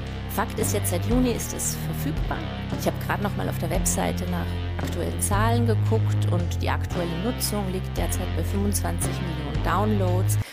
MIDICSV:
0, 0, Header, 1, 4, 480
1, 0, Start_track
1, 0, Tempo, 1054482
1, 1706, Time_signature, 4, 2, 24, 8
1, 4743, End_track
2, 0, Start_track
2, 0, Title_t, "Distorted electric guitar"
2, 0, Program_c, 0, 30
2, 0, Note_on_c, 0, 36, 109
2, 259, Note_off_c, 0, 36, 0
2, 267, Note_on_c, 0, 43, 101
2, 499, Note_off_c, 0, 43, 0
2, 503, Note_on_c, 0, 39, 106
2, 977, Note_off_c, 0, 39, 0
2, 979, Note_on_c, 0, 36, 102
2, 1695, Note_off_c, 0, 36, 0
2, 1705, Note_on_c, 0, 41, 114
2, 2419, Note_off_c, 0, 41, 0
2, 2429, Note_on_c, 0, 44, 105
2, 2901, Note_off_c, 0, 44, 0
2, 2908, Note_on_c, 0, 41, 71
2, 3100, Note_off_c, 0, 41, 0
2, 3147, Note_on_c, 0, 48, 100
2, 3620, Note_off_c, 0, 48, 0
2, 3628, Note_on_c, 0, 41, 113
2, 4101, Note_off_c, 0, 41, 0
2, 4106, Note_on_c, 0, 48, 102
2, 4339, Note_off_c, 0, 48, 0
2, 4349, Note_on_c, 0, 44, 100
2, 4743, Note_off_c, 0, 44, 0
2, 4743, End_track
3, 0, Start_track
3, 0, Title_t, "Picked electric bass"
3, 0, Program_c, 1, 34
3, 0, Note_on_c, 1, 24, 91
3, 249, Note_off_c, 1, 24, 0
3, 265, Note_on_c, 1, 31, 92
3, 489, Note_off_c, 1, 31, 0
3, 505, Note_on_c, 1, 27, 95
3, 967, Note_off_c, 1, 27, 0
3, 989, Note_on_c, 1, 24, 111
3, 1689, Note_off_c, 1, 24, 0
3, 1705, Note_on_c, 1, 29, 99
3, 2408, Note_off_c, 1, 29, 0
3, 2427, Note_on_c, 1, 32, 94
3, 2889, Note_off_c, 1, 32, 0
3, 2903, Note_on_c, 1, 29, 86
3, 3128, Note_off_c, 1, 29, 0
3, 3143, Note_on_c, 1, 36, 99
3, 3607, Note_off_c, 1, 36, 0
3, 3628, Note_on_c, 1, 29, 98
3, 4090, Note_off_c, 1, 29, 0
3, 4110, Note_on_c, 1, 36, 87
3, 4332, Note_off_c, 1, 36, 0
3, 4348, Note_on_c, 1, 32, 97
3, 4743, Note_off_c, 1, 32, 0
3, 4743, End_track
4, 0, Start_track
4, 0, Title_t, "Drums"
4, 29, Note_on_c, 9, 51, 73
4, 75, Note_off_c, 9, 51, 0
4, 270, Note_on_c, 9, 51, 96
4, 283, Note_on_c, 9, 38, 103
4, 316, Note_off_c, 9, 51, 0
4, 328, Note_off_c, 9, 38, 0
4, 506, Note_on_c, 9, 36, 121
4, 508, Note_on_c, 9, 51, 81
4, 552, Note_off_c, 9, 36, 0
4, 554, Note_off_c, 9, 51, 0
4, 750, Note_on_c, 9, 51, 91
4, 795, Note_off_c, 9, 51, 0
4, 987, Note_on_c, 9, 36, 103
4, 991, Note_on_c, 9, 51, 71
4, 1004, Note_on_c, 9, 38, 35
4, 1033, Note_off_c, 9, 36, 0
4, 1037, Note_off_c, 9, 51, 0
4, 1049, Note_off_c, 9, 38, 0
4, 1227, Note_on_c, 9, 51, 96
4, 1240, Note_on_c, 9, 38, 112
4, 1273, Note_off_c, 9, 51, 0
4, 1285, Note_off_c, 9, 38, 0
4, 1467, Note_on_c, 9, 51, 70
4, 1512, Note_off_c, 9, 51, 0
4, 1703, Note_on_c, 9, 51, 98
4, 1706, Note_on_c, 9, 36, 108
4, 1749, Note_off_c, 9, 51, 0
4, 1751, Note_off_c, 9, 36, 0
4, 1945, Note_on_c, 9, 51, 73
4, 1990, Note_off_c, 9, 51, 0
4, 2186, Note_on_c, 9, 51, 91
4, 2199, Note_on_c, 9, 38, 110
4, 2232, Note_off_c, 9, 51, 0
4, 2244, Note_off_c, 9, 38, 0
4, 2427, Note_on_c, 9, 36, 116
4, 2427, Note_on_c, 9, 51, 87
4, 2473, Note_off_c, 9, 36, 0
4, 2473, Note_off_c, 9, 51, 0
4, 2667, Note_on_c, 9, 51, 98
4, 2712, Note_off_c, 9, 51, 0
4, 2912, Note_on_c, 9, 51, 79
4, 2957, Note_off_c, 9, 51, 0
4, 3153, Note_on_c, 9, 51, 108
4, 3165, Note_on_c, 9, 38, 126
4, 3198, Note_off_c, 9, 51, 0
4, 3211, Note_off_c, 9, 38, 0
4, 3388, Note_on_c, 9, 51, 80
4, 3433, Note_off_c, 9, 51, 0
4, 3629, Note_on_c, 9, 36, 111
4, 3629, Note_on_c, 9, 51, 114
4, 3675, Note_off_c, 9, 36, 0
4, 3675, Note_off_c, 9, 51, 0
4, 3870, Note_on_c, 9, 51, 72
4, 3915, Note_off_c, 9, 51, 0
4, 4105, Note_on_c, 9, 51, 105
4, 4117, Note_on_c, 9, 38, 102
4, 4151, Note_off_c, 9, 51, 0
4, 4163, Note_off_c, 9, 38, 0
4, 4344, Note_on_c, 9, 51, 79
4, 4348, Note_on_c, 9, 36, 118
4, 4390, Note_off_c, 9, 51, 0
4, 4393, Note_off_c, 9, 36, 0
4, 4585, Note_on_c, 9, 51, 97
4, 4631, Note_off_c, 9, 51, 0
4, 4743, End_track
0, 0, End_of_file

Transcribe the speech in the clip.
Fakt ist jetzt, seit Juni ist das verfügbar. Ich habe gerade noch mal auf der Webseite nach aktuellen Zahlen geguckt und die aktuelle Nutzung liegt derzeit bei 25 Millionen Downloads.